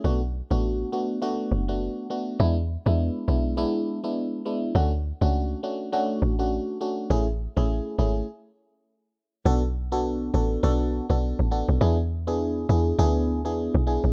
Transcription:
X:1
M:4/4
L:1/16
Q:"Swing 16ths" 1/4=102
K:Bdor
V:1 name="FM electric piano"
[A,B,DF] z2 [A,B,DF]3 [A,B,DF]2 [A,B,DF]3 [A,B,DF]3 [A,B,DF]2 | [G,B,DE] z2 [G,B,DE]3 [G,B,DE]2 [G,B,DE]3 [G,B,DE]3 [G,B,DE]2 | [A,CDF] z2 [A,CDF]3 [A,CDF]2 [A,CDF]3 [A,CDF]3 [A,CDF]2 | [A,CEG] z2 [A,CEG]3 [A,CEG]2 z8 |
[B,DFA] z2 [B,DFA]3 [B,DFA]2 [B,DFA]3 [B,DFA]3 [B,DFA]2 | [B,DEG] z2 [B,DEG]3 [B,DEG]2 [B,DEG]3 [B,DEG]3 [B,DEG]2 |]
V:2 name="Log drum bass" clef=bass
B,,,3 A,,,3 z4 F,,,3 z3 | E,,3 E,,2 z B,,,3 z6 z | D,,3 C,,3 z4 A,,,3 z3 | A,,,3 A,,,2 z G,,,2 z8 |
B,,,6 A,,,2 B,,,3 B,,,2 A,,,2 B,,, | E,,6 E,,2 D,,3 E,,2 B,,,2 A,,, |]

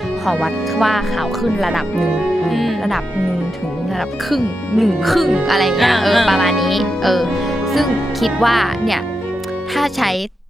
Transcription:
X:1
M:3/4
L:1/16
Q:1/4=124
K:F#
V:1 name="Violin"
d8 B4 | A4 G8 | A4 A2 B2 c2 d2 | A4 c8 |
d8 B4- | B4 A4 G4 | A4 A2 c2 B2 A2 |]
V:2 name="Cello"
F2 D2 C4 G,2 B,2 | C2 D2 E2 F2 E2 D2 | D4 C4 G,2 B,2 | C4 E2 F2 G4 |
F2 D2 C4 G,2 B,2 | C8 D2 E2 | E4 F4 z4 |]
V:3 name="Grand piano"
F,, G, B, G B, B g B G B, F, G, | E,, G, C G C c g c G C E, G, | C,, A, C F A c f c C,, G, C E | F,, A, C F A c f c A C C, A, |
F,, B, D G B d g d B D F, B, | E,, G, C G C,, F, C A C,, G, C c | F,, A, C c A c c' c A C C, A, |]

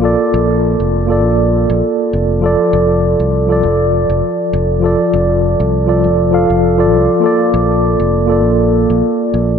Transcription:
X:1
M:4/4
L:1/16
Q:"Swing 16ths" 1/4=100
K:F
V:1 name="Tine electric piano"
[B,FAd]6- [B,FAd] [B,FAd]8- [B,FAd] | [F,FAd]6- [F,FAd] [F,FAd]8- [F,FAd] | [F,FAd]6- [F,FAd] [F,FAd]3 [F,FAf]3 [F,FAd]3 | [B,FAd]6- [B,FAd] [B,FAd]8- [B,FAd] |]
V:2 name="Fretless electric bass" clef=bass
B,,, z B,,,3 F,,,3 B,,,3 B,,, z2 F,,,2- | F,,, z F,,,3 C,,3 F,,,3 F,,, z2 F,,,2- | F,,, z F,,,3 C,,3 F,,,3 F,,,3 C,, z | z2 B,,,3 F,,,3 B,,,3 B,,, z2 B,,,2 |]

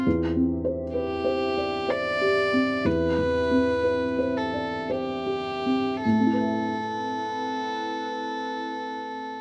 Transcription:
X:1
M:3/4
L:1/8
Q:1/4=58
K:Am
V:1 name="Violin"
z2 G2 d2 | B3 A G2 | A6 |]
V:2 name="Felt piano"
(3E,, C c (3B c d (3c G C | (3E,, E, C (3B c d (3c G C | [A,,A,CEBe]6 |]
V:3 name="Ambient pad"
[CGe]6- | [CGe]6 | [CEB]6 |]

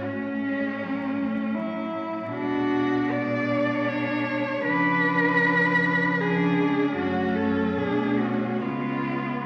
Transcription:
X:1
M:3/4
L:1/8
Q:1/4=77
K:F#m
V:1 name="Cello"
C4- C z | F2 d2 c2 | B4 G2 | F A G F ^E2 |]
V:2 name="Cello"
C4 E2 | D2 D4 | D4 D2 | C2 D C B,2 |]
V:3 name="Cello" clef=bass
A, G, F, A, F,2 | G,2 G,4 | ^E,4 E, G, | A,2 A,2 G,2 |]
V:4 name="Cello" clef=bass
A,,6 | B,,6 | C,6 | F,,2 B,,2 C,2 |]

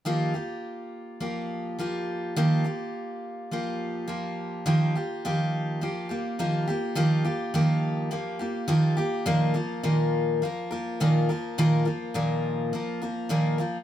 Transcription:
X:1
M:4/4
L:1/8
Q:1/4=104
K:Eb
V:1 name="Steel-string acoustic guitar"
[E,F,B,FG] [B,FG]3 [F,B,FG]2 [F,B,FG]2 | [E,F,B,FG] [B,FG]3 [F,B,FG]2 [F,B,FG]2 | [E,F,B,FG] [B,FG] [E,F,B,FG]2 [F,B,FG] [B,FG] [E,F,B,FG] [B,FG] | [E,F,B,FG] [B,FG] [E,F,B,FG]2 [F,B,FG] [B,FG] [E,F,B,FG] [B,FG] |
[B,,E,F,B,FB] [F,B,FB] [B,,E,F,B,FB]2 [F,B,FB] [F,B,FB] [B,,E,F,B,FB] [F,B,FB] | [B,,E,F,B,FB] [F,B,FB] [B,,E,F,B,FB]2 [F,B,FB] [F,B,FB] [B,,E,F,B,FB] [F,B,FB] |]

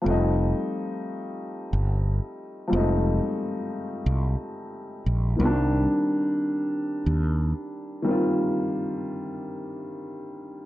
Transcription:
X:1
M:4/4
L:1/16
Q:"Swing 16ths" 1/4=90
K:Fmix
V:1 name="Upright piano"
[F,G,A,CE]16 | [F,G,_A,=A,CE]16 | [E,G,B,CD]16 | [E,G,B,CF]16 |]
V:2 name="Fretless electric bass" clef=bass
F,,,3 z6 z G,,,3 z3 | F,,,3 z4 z C,,2 z4 B,,,2 | C,,3 z6 z E,,3 z3 | z16 |]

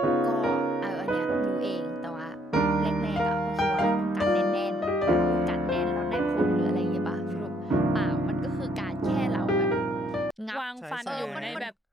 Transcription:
X:1
M:4/4
L:1/8
Q:"Swing" 1/4=93
K:Cm
V:1 name="Grand piano"
_d [_DB]2 [E_c]4 z | [DB]2 [Bf] [Bg] [Bf] [Fd]2 [Ge] | [Fd]2 [Fc] [D=B]3 z2 | z4 z G B d |]
V:2 name="Grand piano" clef=bass
[_D,_CEF]4 [C_DE]4 | [E,,E,G,]4 [G,B,E]4 | [D,,D,F,C]4 [G,,F,A,=B,]4 | [C,,G,,E,F,B,D]4 [B,,F,G,CE]4 |]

